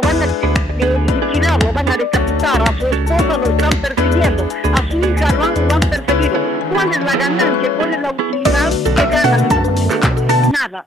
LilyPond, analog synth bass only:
\new Staff \with { instrumentName = "Analog synth bass" } { \clef bass \time 4/4 \key e \mixolydian \tempo 4 = 114 e,8. d,4.~ d,16 e,4. | d,8. cis,4.~ cis,16 d,4 e,8~ | e,8. d,4.~ d,16 e,4 cis,8 | r1 |
b,,8. b,,8. b,8 fis,4 b,4 | }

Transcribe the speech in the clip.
van a liquidar, lo van a decapitar, a su esposa lo están persiguiendo, a su hija lo han, lo han perseguido. ¿Cuál es la ganancia? ¿Cuál es la utilidad que gana nuestro presidente? Nada,